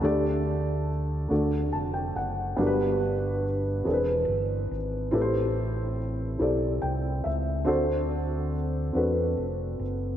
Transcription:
<<
  \new Staff \with { instrumentName = "Upright piano" } { \time 6/8 \key d \mixolydian \tempo 4. = 47 << { <e'' a''>16 r4. r16 a''16 g''16 fis''8 | r2. | r2 g''8 e''8 | r2. | } \\ { <a d' g' a' d''>4 r8 <a d' fis' a' d''>4 r8 | <b d' fis' g' bes' b'>4 r8 <c' d' e' gis' bes' b'>4 r8 | <c' e' g' a' b' c''>4 r8 <c' e' g' a' d''>4 r8 | <c' d' fis' a' c''>4 r8 <c' d' fis' a' b'>4 r8 | } >> }
  \new Staff \with { instrumentName = "Upright piano" } { \clef bass \time 6/8 \key d \mixolydian d4. d4. | g,4. e4. | a,4. r4. | d4. r4. | }
  \new Staff \with { instrumentName = "Fingered electric bass" } { \clef bass \time 6/8 \key d \mixolydian d,4. d,8 f,,8 fis,,8 | g,,4. e,,8 g,,8 gis,,8 | a,,4. b,,8 c,8 cis,8 | r4. e,8 f,,8 fis,,8 | }
>>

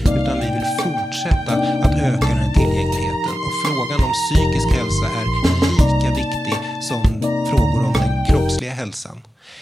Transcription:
<<
  \new Staff \with { instrumentName = "Violin section" } { \time 4/4 \key c \dorian \tempo 4 = 84 f''8 g''4 g''4. a''8 bes''8~ | bes''8 c'''4 bes''4 c'''4. | bes''8 a''4 a''8 bes''4 g''4 | }
  \new Staff \with { instrumentName = "Reed electric piano" } { \time 4/4 \key c \dorian <c bes ees' d''>4. r8 <c bes d' ees' d''>4. <f ees' g' a' bes'>8~ | <f ees' g' a' bes'>4 r4 <f ees' g' bes'>4. r8 | <c bes ees' d''>4. r8 <c bes ees' d''>4. <f ees' g' a' bes'>8 | }
  \new Staff \with { instrumentName = "Fingered electric bass" } { \clef bass \time 4/4 \key c \dorian c,8. r4. r16 d,16 c16 c,8 f,,8~ | f,,8 r4. f,,16 a,,16 r16 g,,16 r16 bes,,16 f,8 | c,8. r4. r16 d,16 c16 c,8 f,,8 | }
  \new DrumStaff \with { instrumentName = "Drums" } \drummode { \time 4/4 <hh bd>8 hh16 hh16 <hh ss>16 ss16 hh16 bd16 hh8 <hh bd>8 <hh ss>8 <hho bd>8 | hh8 hh8 <hh ss>8 <hh bd>16 hh16 <hh bd>8 <hh bd>8 r8 sn16 sn16 | <hh bd>8 hh16 hh16 <hh ss>8 hh16 <hh bd>16 hh8 <hh bd>8 <hh ss>8 <hho bd>8 | }
>>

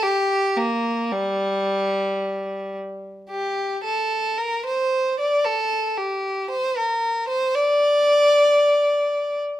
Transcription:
\new Staff \with { instrumentName = "Violin" } { \time 3/4 \key g \minor \tempo 4 = 57 g'8 bes8 g4. r8 | g'8 a'8 bes'16 c''8 d''16 a'8 g'8 | c''16 bes'8 c''16 d''4.~ d''16 r16 | }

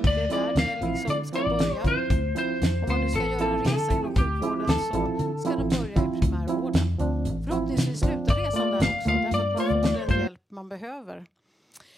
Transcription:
<<
  \new Staff \with { instrumentName = "Lead electric guitar" } { \time 4/4 \key d \minor \tempo 4 = 116 d''8 d''8 f''4 d''8 d''4 c''8~ | c''8 c''4 c''8 a'8 a'8 a'4 | g'4 a'2 r4 | r1 |
d''8 d''8 f''8 f''8 d''8 d''4 c''8 | }
  \new Staff \with { instrumentName = "Reed electric piano" } { \time 4/4 \key d \minor r8 <f c' e'>8 r8 <f c' e'>8 r8 <f c' e'>8 r8 <f c' e'>8 | r8 <f c' e'>8 r8 <f c' f'>8 r8 <f c' e'>8 r8 <f c' e'>8 | r8 <f c' e'>8 r8 <f c' e'>8 r8 <f c' e'>8 r8 <f c' e'>8 | r8 <f c' e'>8 r8 <f c' d'>8 r8 <f c' e'>8 r8 <f c' d'>8 |
r8 <a bes f'>8 r8 <a bes f'>8 r8 <a bes f'>8 r8 <a bes f'>8 | }
  \new Staff \with { instrumentName = "Fingered electric bass" } { \clef bass \time 4/4 \key d \minor d,8 r8 d,16 r16 a,,16 r16 d8 r16 a,,8 r16 d16 r16 | d,8 r8 f,8 d,8 a,,4 c16 d8 r16 | d,8 r8 d,16 r16 a,,16 r16 d8 r16 a,,8 r16 d16 r16 | d,8 r8 f,8 d,8 a,,4 c16 d8 r16 |
g,,8 r8 g,,16 r16 d,16 r16 g,8 r16 d,8 r16 g,16 r16 | }
  \new DrumStaff \with { instrumentName = "Drums" } \drummode { \time 4/4 <cymc bd>8 hh8 <hh sn>8 hh8 hh8 hh8 <hh sn>8 <hh bd>8 | <hh bd>8 hh8 <hh sn>8 hh8 hh8 hh8 <hh sn>8 <hh bd>8 | <hh bd>8 hh8 <hh sn>8 hh8 hh8 hh8 <hh sn>8 <hh bd>8 | <hh bd>8 hh8 <hh sn>8 hh8 hh8 hh8 <hh sn>8 <hh bd>8 |
<hh bd>8 hh8 <hh sn>8 hh8 hh8 hh8 <hh sn>8 <hh bd>8 | }
>>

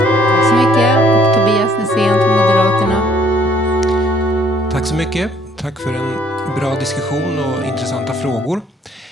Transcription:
<<
  \new Staff \with { instrumentName = "Soprano saxophone" } { \time 3/4 \key g \major \tempo 4 = 64 c''8. d''16 e''8. r16 cis''4 | a'2~ a'8 r8 | b'8. c''16 d''4 e''4 | }
  \new Staff \with { instrumentName = "Alto saxophone" } { \time 3/4 \key g \major g'4 g'4 g'4 | fis'2~ fis'8 r8 | g'4 a'4 g'4 | }
  \new Staff \with { instrumentName = "Clarinet" } { \time 3/4 \key g \major e'4. r8 fis'8 e'8 | fis'2~ fis'8 r8 | e'4 d'8 c'8 b4 | }
  \new Staff \with { instrumentName = "Bass clarinet" } { \clef bass \time 3/4 \key g \major a,2 a,4 | d,2~ d,8 r8 | g,2. | }
>>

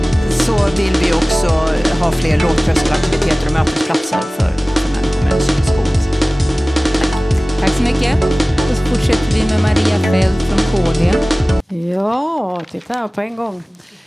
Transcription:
<<
  \new Staff \with { instrumentName = "Analog synth pad" } { \time 4/4 \key fis \minor \tempo 4 = 165 << { <d' a'>1~ | <d' a'>1~ | <d' a'>1 | <cis' a'>1~ |
<cis' a'>1~ | <cis' a'>1~ | <cis' a'>1 | <d' a'>1 | } \\ { <e' fis'>1~ | <e' fis'>1~ | <e' fis'>1 | <e' fis'>1~ |
<e' fis'>1~ | <e' fis'>1~ | <e' fis'>1~ | <e' fis'>1 | } >> }
  \new Staff \with { instrumentName = "Synth stab" } { \time 4/4 \key fis \minor r2. r8 <fis d' e' a'>8 | r2 r8 <fis d' e' a'>4 <fis d' e' a'>16 r16 | r2. r16 <fis d' e' a'>8. | r2 r8 <fis cis' e' a'>4 <fis cis' e' a'>16 r16 |
r2. r8 <fis cis' e' a'>8 | r2 r8 <fis cis' e' a'>4 <fis cis' e' a'>16 r16 | r2. r8 <fis cis' e' a'>8 | r2 r8 <fis d' e' a'>4 <fis d' e' a'>16 r16 | }
  \new Staff \with { instrumentName = "Detuned saw bass" } { \clef bass \time 4/4 \key fis \minor e,,2 b,,8. e,,4~ e,,16 | e,,1 | e,,2 r2 | fis,,1 |
fis,,2 cis,8. fis,,4~ fis,,16 | fis,,1 | fis,,2 fis,2 | e,,1 | }
  \new DrumStaff \with { instrumentName = "Drums" } \drummode { \time 4/4 <cymr sn>16 <bd cymr>8 <cymr sn>16 <cymr sn>16 sn16 <hho bd>16 sn16 cymr16 sn16 <cymr sn>16 <cymr sn>16 <cymr sn>16 <cymr sn>16 cymr8 | <bd cymr>8 <cymr sn>16 sn16 <cymr sn>16 sn16 cymr16 sn16 cymr16 bd16 cymr16 sn16 <cymr sn>16 bd16 <cymr sn>16 <cymr sn>16 | <cymr sn>16 <cymr sn>16 <cymr sn>16 <cymr sn>16 <cymr sn>16 sn16 cymr16 bd16 <cymr sn>16 <cymr sn>32 <cymr sn>32 cymr16 sn16 cymr16 cymr16 cymr8 | <bd cymr>8 <cymr sn>16 sn16 <cymr sn>16 sn16 cymr16 sn16 cymr16 bd16 cymr16 sn16 <cymr sn>16 bd16 <bd cymr>8 |
<cymr sn>16 <bd cymr>8 <cymr sn>16 <cymr sn>16 sn16 <hho bd>16 sn16 cymr16 sn16 <cymr sn>16 <cymr sn>16 <cymr sn>16 <cymr sn>16 cymr8 | <bd cymr>8 <cymr sn>16 sn16 <cymr sn>16 sn16 cymr16 sn16 cymr16 bd16 cymr16 sn16 <cymr sn>16 bd16 <cymr sn>16 sn16 | cymr16 sn16 cymr16 bd16 <cymr sn>16 sn16 <hho bd>16 sn16 cymr16 sn16 <bd cymr>16 sn16 <cymr sn>16 sn16 cymr8 | <bd cymr>8 <cymr sn>16 sn16 <cymr sn>16 sn16 cymr16 sn16 cymr16 bd16 cymr16 sn16 <cymr sn>16 bd16 <bd cymr>8 | }
>>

